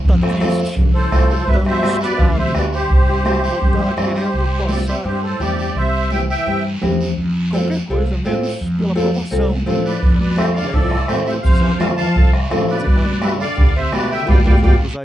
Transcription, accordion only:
0.94 A4 C5
1.47 B4 E5
1.67 C5 E5
2.02 B4 D5
2.32 F5
2.38 C5 E5
2.55 B4 D5
2.73 G4 C5
4.17 G4 C5
4.70 G4 D5
4.87 C5 E5
5.05 G4 C5
5.22 A4 C5
5.40 G4 D5
5.76 C5 E5
6.12 E5 G5
6.30 E5 G5
9.85 B4 D5
10.20 B4 D5
10.37 C5 E5
10.54 D5 F5
10.71 A4 D5
11.07 C5 E5
11.24 C5 E5
11.42 C5 F5
11.78 F5 A5
11.96 F5 A5
12.70 B4 D5
13.22 B4 E5
13.40 D5 F5
13.77 C5 E5
13.94 B4 D5
14.11 E5 G5
14.29 D5 F5 G5
14.46 D5 F5 G5
14.63 D5 F5 G5

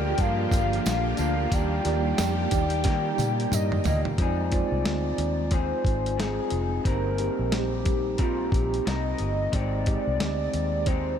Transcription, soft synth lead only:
Already playing: G5
0.20 F5
1.21 F5
1.54 G5
3.53 D#5
3.87 D#5
4.19 D5
5.53 C5
6.19 G#4
6.87 A#4
7.53 G4
8.20 F4
8.53 G4
8.87 D#5
9.53 D5
10.87 C5

